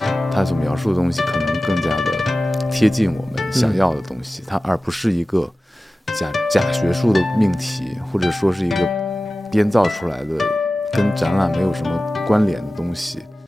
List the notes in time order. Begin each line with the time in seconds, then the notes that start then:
Already playing: D3 C4 D4 E4 E5
0.01 G4 A4
0.05 C3 C5
1.18 D5
1.27 D5
1.33 D5
1.40 D5
1.47 D5
1.54 D5
1.63 D5
1.70 D5
1.77 D5
1.83 D5
1.91 D5
1.98 D5
2.06 D5
2.13 D5
2.19 D5
2.26 C3 C5
3.37 A4
6.08 C5
6.34 D5
6.58 C3 C5
7.15 A5
8.22 G5
8.71 G3
8.76 G5
9.84 E5
10.40 D5
10.93 C3
10.98 C5
11.25 G3
11.54 C4
11.84 D4
12.15 G4